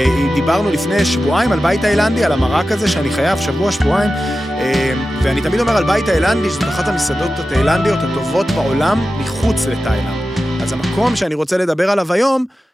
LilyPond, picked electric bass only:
\new Staff \with { instrumentName = "Picked electric bass" } { \clef bass \time 4/4 \key e \minor \tempo 4 = 64 e,4 e,8 d,8 e,8 fis,8 e,8 e,8 | d,4 d,8 c,8 d,8 e,8 d,8 d,8 | a,,4 a,,8 g,,8 a,,8 b,,8 a,,8 a,,8 | }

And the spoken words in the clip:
דיברנו לפני שבועיים על בית תאילנדי, על המרק הזה שאני חייב, שבוע, שבועיים. אה, ואני תמיד אומר על בית תאילנדי, שזאת אחת המסעדות התאילנדיות הטובות בעולם מחוץ לתאילנד. אז המקום שאני רוצה לדבר עליו היום,